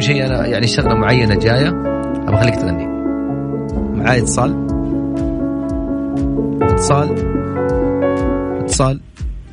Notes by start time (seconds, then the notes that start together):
Already playing: B1 B2 G#3 D4 E5
0.14 D4
0.38 B2 D5
0.62 G#3
0.83 C#2 A4
1.11 C#3
1.36 A3
1.61 C#4
1.85 E4 C#5
2.10 C#4
2.32 E4 E5
2.57 C#4
2.82 E4
3.06 C#4
3.28 C#3
3.53 A3
3.76 C#2
3.99 C#3
4.21 A3
4.45 C#4
4.68 E4
4.92 C#4
5.14 E4
5.39 C#4
5.62 E4
5.88 C#4
6.13 C#3
6.37 A3
6.61 F#2 A4
6.86 C#3
7.10 A3
7.35 C#4
7.56 F#4 B4
7.82 C#4
8.02 F#4 C#5
8.28 C#4
8.50 F#4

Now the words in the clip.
شيء أنا يعني شغلة معينة جاية أبغى أخليك تغني. معاي اتصال؟ اتصال. اتصال.